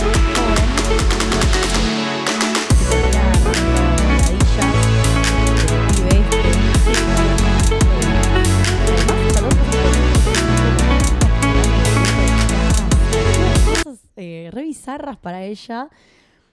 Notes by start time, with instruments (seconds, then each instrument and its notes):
Already playing: analog synth bass F#1, felt piano F#3 F#4 G#4 A4 E5, string section F#3 A3 E4 G#5, supersaw synth A3 E4 F#4 G#4 E5, riser
0.05 alto saxophone A4
0.15 alto saxophone E4, kick, snare, closed hi-hat
0.27 analog synth bass F#1, supersaw synth A3 E4 F#4 G#4 C#5
0.36 alto saxophone E4, snare, closed hi-hat
0.48 analog synth bass F#1, supersaw synth A3 E4 F#4 G#4 C#5, alto saxophone E4
0.57 kick, snare, closed hi-hat
0.69 analog synth bass F#1, supersaw synth A3 E4 F#4 G#4 C#5
0.79 snare, closed hi-hat
0.85 closed hi-hat
0.90 alto saxophone A4
0.99 analog synth bass F#1, felt piano F#3 F#4 G#4 A4 E5, supersaw synth A3 E4 F#4 G#4 C#5, alto saxophone A4, kick, snare, closed hi-hat
1.12 snare
1.21 snare, closed hi-hat
1.31 analog synth bass F#1, felt piano F#3 F#4 G#4 A4, supersaw synth A3 E4 F#4 G#4 C#5, snare
1.35 felt piano E5
1.43 kick, snare, closed hi-hat
1.54 alto saxophone F#4, snare
1.64 analog synth bass F#1, supersaw synth A3 E4 F#4 G#4 E5, snare, open hi-hat
1.70 closed hi-hat
1.76 snare
1.97 supersaw synth A3 E4 F#4 G#4 C#5
2.28 supersaw synth A3 E4 F#4 G#4 E5, snare
2.42 snare
2.56 snare
2.70 analog synth bass B1, string section A3 B3 D4, supersaw synth A3 D4 F#4 B4 C#5, kick, closed hi-hat, crash
2.91 alto saxophone A4, closed hi-hat
3.03 analog synth bass B1, supersaw synth A3 D4 F#4 B4 C#5, alto saxophone A4
3.13 closed hi-hat
3.34 analog synth bass B1, supersaw synth A3 D4 F#4 B4 D5, kick, open hi-hat
3.46 alto saxophone A4
3.55 alto saxophone E4, clap, closed hi-hat
3.67 analog synth bass B1, supersaw synth A3 D4 F#4 B4 C#5
3.77 closed hi-hat
3.98 analog synth bass B1, supersaw synth A3 D4 F#4 B4 D5, closed hi-hat
4.09 alto saxophone C#4
4.19 alto saxophone C#4, kick, closed hi-hat
4.23 closed hi-hat
4.26 closed hi-hat
4.40 analog synth bass A1, string section G#3 C#4, supersaw synth A3 E4 G#4 B4 C#5, kick, closed hi-hat
4.62 alto saxophone C#4, closed hi-hat
4.73 analog synth bass A1, supersaw synth A3 E4 G#4 B4 C#5, alto saxophone C#4
4.83 closed hi-hat
5.04 analog synth bass A1, supersaw synth A3 E4 G#4 B4 E5, open hi-hat
5.16 alto saxophone C#4
5.26 clap, closed hi-hat
5.37 analog synth bass A1, supersaw synth A3 E4 G#4 B4 C#5
5.47 closed hi-hat
5.58 clap
5.68 analog synth bass A1, supersaw synth A3 E4 G#4 B4 E5, closed hi-hat
5.89 kick, closed hi-hat
5.93 closed hi-hat
5.96 closed hi-hat
6.11 analog synth bass F#1, string section F#3 E4 A4 G#5, supersaw synth A3 E4 F#4 G#4 C#5, kick, closed hi-hat
6.32 alto saxophone A4, closed hi-hat
6.43 analog synth bass F#1, supersaw synth A3 E4 F#4 G#4 C#5, alto saxophone A4
6.53 closed hi-hat
6.74 analog synth bass F#1, supersaw synth A3 E4 F#4 G#4 E5, kick, open hi-hat
6.86 alto saxophone A4
6.96 alto saxophone E4, clap, closed hi-hat
7.07 analog synth bass F#1, supersaw synth A3 E4 F#4 G#4 C#5
7.17 alto saxophone E4, closed hi-hat
7.29 alto saxophone E4
7.38 analog synth bass F#1, supersaw synth A3 E4 F#4 G#4 E5, closed hi-hat
7.60 kick, closed hi-hat
7.63 closed hi-hat
7.67 closed hi-hat
7.71 alto saxophone A4
7.81 analog synth bass F#1, supersaw synth A3 E4 F#4 G#4 C#5, alto saxophone A4, kick, closed hi-hat
8.02 closed hi-hat
8.14 analog synth bass F#1, supersaw synth A3 E4 F#4 G#4 C#5
8.23 closed hi-hat
8.35 alto saxophone F#4
8.45 analog synth bass F#1, supersaw synth A3 E4 F#4 G#4 E5, open hi-hat
8.66 alto saxophone F#4, clap, closed hi-hat
8.78 analog synth bass F#1, supersaw synth A3 E4 F#4 G#4 C#5
8.87 alto saxophone A4, closed hi-hat
8.99 clap
9.08 analog synth bass F#1, supersaw synth A3 E4 F#4 G#4 E5, alto saxophone A4, closed hi-hat
9.30 kick, closed hi-hat
9.34 closed hi-hat
9.37 closed hi-hat
9.51 analog synth bass B1, supersaw synth A3 D4 F#4 B4 C#5, string section A3 B3 D4, kick, closed hi-hat
9.72 alto saxophone A4, closed hi-hat
9.84 analog synth bass B1, supersaw synth A3 D4 F#4 B4 C#5, alto saxophone A4
9.94 closed hi-hat
10.15 analog synth bass B1, supersaw synth A3 D4 F#4 B4 D5, kick, open hi-hat
10.26 alto saxophone A4
10.36 alto saxophone E4, clap, closed hi-hat
10.48 analog synth bass B1, supersaw synth A3 D4 F#4 B4 C#5
10.57 closed hi-hat
10.79 analog synth bass B1, supersaw synth A3 D4 F#4 B4 D5, closed hi-hat
10.90 alto saxophone C#4
11.00 alto saxophone C#4, kick, closed hi-hat
11.04 closed hi-hat
11.07 closed hi-hat
11.21 analog synth bass A1, string section G#3 C#4, supersaw synth A3 E4 G#4 B4 C#5, kick, closed hi-hat
11.42 alto saxophone C#4, closed hi-hat
11.54 analog synth bass A1, supersaw synth A3 E4 G#4 B4 C#5, alto saxophone C#4
11.64 closed hi-hat
11.85 analog synth bass A1, supersaw synth A3 E4 G#4 B4 E5, open hi-hat
11.97 alto saxophone C#4
12.06 clap, closed hi-hat
12.18 analog synth bass A1, supersaw synth A3 E4 G#4 B4 C#5
12.28 closed hi-hat
12.39 clap
12.49 analog synth bass A1, supersaw synth A3 E4 G#4 B4 E5, closed hi-hat
12.70 kick, closed hi-hat
12.74 closed hi-hat
12.77 closed hi-hat
12.91 analog synth bass F#1, string section F#3 E4 A4 G#5, supersaw synth A3 E4 F#4 G#4 C#5, kick, closed hi-hat
13.13 alto saxophone A4, closed hi-hat
13.24 analog synth bass F#1, supersaw synth A3 E4 F#4 G#4 C#5, alto saxophone A4
13.34 closed hi-hat
13.55 analog synth bass F#1, supersaw synth A3 E4 F#4 G#4 E5, kick, open hi-hat
13.67 alto saxophone A4
13.77 alto saxophone E4, clap, closed hi-hat